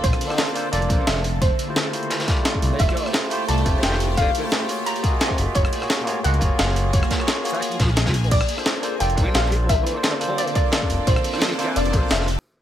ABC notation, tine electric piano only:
X:1
M:4/4
L:1/16
Q:"Swing 16ths" 1/4=174
K:Bblyd
V:1 name="Tine electric piano"
[B,DFAd]3 [B,DFAc]3 [B,DFAc] z [B,DFAd]2 [B,DFAc]4 z2 | z3 [A,EFGc]3 [A,EFGc]4 [A,EFGd]2 [A,EFGd]4- | [A,EFGd]3 [A,EFGc]3 [A,EFGc] z [A,EFGd]2 [A,EFGc]6- | [A,EFGc]3 [A,EFGc]3 [B,F_G_A_d]4 [B,FGA_e]2 [B,FGAe]4- |
[B,F_G_A_e]3 [B,FGA_d]3 [B,FGAd] z [B,FGAe]2 [B,FGAd]6- | [B,F_G_A_d]3 [B,FGAd]3 [B,FGAd]4 z6 | z3 [B,DFAc]3 [B,DFAc] z [B,DFAd]2 [B,DFAc]6- | [B,DFAc]3 [B,DFAc]3 [B,DFAc]4 [B,DFAd]2 [B,DFAd]4- |
[B,DFAd]3 [B,DFAc]3 [B,DFAc] z [B,DFAd]2 [B,DFAc]4 z2 |]